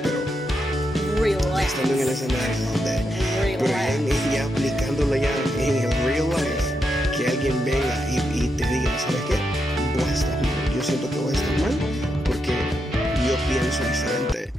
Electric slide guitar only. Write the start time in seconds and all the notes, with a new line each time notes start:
0.05 B4
0.26 B4
0.50 A4
0.94 A4
1.39 F#4
5.27 A4
5.71 E5
6.37 D5
6.83 C#5
7.07 D5
7.73 F#5
12.95 E5
13.50 D5
13.84 D5
14.06 B4
14.29 A4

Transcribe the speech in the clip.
pero Relax. ya estando en el escenario donde... Pero ya, Relax. ya aplicándolo ya en el real life, Sí. que alguien venga y, y te diga, ¿sabes qué? Vos estás mal. Yo siento que vos estás Ujú. mal porque yo pienso diferente